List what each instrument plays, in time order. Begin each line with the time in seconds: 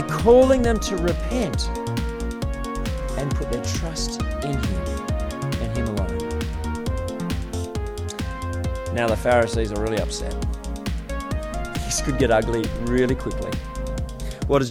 Already playing: analog synth pad D#3 D#4 F#4 A#4, synth keys A#3 D#4 F#4 C#5, analog synth lead D#5
0.09 analog synth bass D#3, closed hi-hat
0.19 analog synth bass D#2, kick, snare, closed hi-hat
0.31 closed hi-hat
0.42 analog synth bass D#2, synth keys A#3 D#4 F#4 A#4, analog synth lead C#5, open hi-hat
0.53 closed hi-hat
0.64 analog synth bass A#1, analog synth pad A#3 C#4 F4, analog synth lead D#5, kick, closed hi-hat
0.75 analog synth bass A#1, closed hi-hat
0.86 synth keys A#3 C#4 F4 A#4, closed hi-hat
0.98 analog synth bass A#1, closed hi-hat
1.08 kick, snare, closed hi-hat
1.20 analog synth bass A#1, closed hi-hat
1.31 analog synth bass A#1, synth keys A#3 C#4 F4 A#4, analog synth lead C#5, open hi-hat
1.42 closed hi-hat
1.53 analog synth lead A#4, kick, closed hi-hat
1.64 analog synth bass A#1, closed hi-hat
1.75 synth keys A#3 C#4 F4 A#4, closed hi-hat
1.86 analog synth bass A#2, closed hi-hat
1.98 analog synth bass A#1, analog synth lead A#4, kick, snare, closed hi-hat
2.09 closed hi-hat
2.20 analog synth bass A#1, synth keys A#3 C#4 F4 A#4, closed hi-hat
2.31 closed hi-hat
2.42 analog synth bass F#1, analog synth pad C#4 F#4, analog synth lead C#5, kick, closed hi-hat
2.53 analog synth bass F#1, closed hi-hat
2.64 synth keys A#3 C#4 F#4 A#4, closed hi-hat
2.75 analog synth bass F#1, closed hi-hat
2.86 analog synth lead C5, kick, snare, closed hi-hat
2.98 analog synth bass F#1, closed hi-hat
3.09 analog synth bass F#1, synth keys A#3 C#4 F#4 G#4, open hi-hat
3.20 closed hi-hat
3.31 analog synth lead C#5, kick, closed hi-hat
3.42 analog synth bass F#1, closed hi-hat
3.53 synth keys A#3 C#4 F#4 A#4, closed hi-hat
3.64 analog synth bass F#2, closed hi-hat
3.75 analog synth bass F#1, kick, snare, closed hi-hat
3.87 closed hi-hat
3.97 analog synth bass F#1, synth keys A#3 C#4 F#4 A#4, closed hi-hat
4.09 closed hi-hat
4.20 analog synth bass C#2, analog synth pad C#3 G#3 F4, analog synth lead D#5, kick, closed hi-hat
4.31 analog synth bass C#2, closed hi-hat
4.42 synth keys A#3 C#4 F4 G#4, analog synth lead F5, closed hi-hat
4.53 analog synth bass C#2, closed hi-hat
4.64 analog synth lead C#5, kick, snare, closed hi-hat
4.75 analog synth bass C#2, closed hi-hat
4.86 analog synth bass C#2, synth keys A#3 C#4 F4 G#4, open hi-hat
4.97 closed hi-hat
5.08 analog synth lead D#5, kick, closed hi-hat
5.20 analog synth bass C#2, closed hi-hat
5.31 synth keys A#3 C#4 F4 G#4, analog synth lead C#5, closed hi-hat
5.42 analog synth bass C#3, closed hi-hat
5.53 analog synth bass C#2, kick, snare, closed hi-hat
5.64 closed hi-hat
5.75 analog synth bass C#2, synth keys A#3 C#4 F4 G#4, analog synth lead C#5, closed hi-hat
5.86 closed hi-hat
5.97 analog synth bass D#2, analog synth pad D#3 D#4 F#4 A#4, analog synth lead A#4, kick, closed hi-hat
6.09 analog synth bass D#2, closed hi-hat
6.20 synth keys A#3 D#4 F#4 A#4, closed hi-hat
6.31 analog synth bass D#2, closed hi-hat
6.42 kick, snare, closed hi-hat
6.53 analog synth bass D#2, closed hi-hat
6.64 analog synth bass D#2, synth keys A#3 D#4 F#4 A#4, analog synth lead A#4, closed hi-hat
6.75 closed hi-hat
6.86 analog synth bass F2, analog synth pad A3 C4 F4, analog synth lead C5, kick, closed hi-hat
6.97 analog synth bass F2, closed hi-hat
7.08 synth keys A3 C4 F4 A4, closed hi-hat
7.20 analog synth bass F3, closed hi-hat
7.31 analog synth bass F2, kick, snare, closed hi-hat
7.42 closed hi-hat
7.53 analog synth bass F2, synth keys A3 C4 F4 A4, open hi-hat
7.64 closed hi-hat
7.75 analog synth bass F2, analog synth pad G#3 C4 F4, analog synth lead G#4, kick, closed hi-hat
7.87 closed hi-hat
7.97 analog synth bass F2, closed hi-hat
8.09 closed hi-hat
8.19 analog synth bass F2, analog synth lead C5, kick, snare, closed hi-hat
8.31 closed hi-hat
8.42 analog synth bass F2, closed hi-hat
8.53 analog synth bass F2, closed hi-hat
8.64 analog synth bass F2, analog synth lead C5, kick, closed hi-hat
8.75 closed hi-hat
8.86 analog synth bass F2, closed hi-hat
8.98 closed hi-hat
9.09 analog synth bass F2, analog synth lead A#4, kick, snare, closed hi-hat
9.20 closed hi-hat
9.31 analog synth bass F2, closed hi-hat
9.42 closed hi-hat
9.53 analog synth bass A#1, analog synth pad A#3 C#4, analog synth lead G#4, kick, closed hi-hat
9.65 closed hi-hat
9.75 analog synth bass A#1, closed hi-hat
9.87 closed hi-hat
9.98 analog synth bass A#1, kick, snare, closed hi-hat
10.09 closed hi-hat
10.20 analog synth bass A#1, closed hi-hat
10.31 analog synth bass A#1, closed hi-hat
10.42 analog synth bass A#1, kick, closed hi-hat
10.54 closed hi-hat
10.64 analog synth bass A#1, closed hi-hat
10.76 closed hi-hat
10.87 analog synth bass A#1, kick, snare, closed hi-hat
10.98 closed hi-hat
11.09 analog synth bass A#1, analog synth lead C#5, closed hi-hat
11.20 closed hi-hat
11.31 analog synth bass G#1, analog synth pad C3 A#3, analog synth lead D#5, kick, closed hi-hat
11.43 closed hi-hat
11.53 analog synth bass G#1, analog synth lead F5, closed hi-hat
11.65 closed hi-hat
11.76 analog synth bass G#1, kick, snare, closed hi-hat
11.87 closed hi-hat
11.98 analog synth bass G#1, analog synth lead D#5, closed hi-hat
12.09 analog synth bass G#1, closed hi-hat
12.20 analog synth bass G#1, analog synth lead A#4, kick, closed hi-hat
12.31 closed hi-hat
12.42 analog synth bass G#1, closed hi-hat
12.54 closed hi-hat
12.64 analog synth bass G#1, analog synth lead C5, kick, snare, closed hi-hat
12.76 closed hi-hat
12.87 analog synth bass G#1, closed hi-hat
12.98 closed hi-hat
13.09 analog synth bass G#1, analog synth lead C5, kick, closed hi-hat
13.20 closed hi-hat
13.31 analog synth bass G#1, closed hi-hat
13.42 closed hi-hat
13.53 analog synth bass G#1, kick, snare, closed hi-hat
13.65 closed hi-hat
13.75 analog synth bass G#1, closed hi-hat
13.87 analog synth bass G#1, closed hi-hat
13.98 analog synth bass G#1, kick, closed hi-hat
14.09 closed hi-hat
14.20 analog synth bass G#1, closed hi-hat
14.31 closed hi-hat
14.42 analog synth bass G#1, kick, closed hi-hat, high tom
14.53 closed hi-hat, mid tom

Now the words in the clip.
calling them to repent and put their trust in Him and Him alone. Now, the Pharisees are really upset. This could get ugly really quickly. What does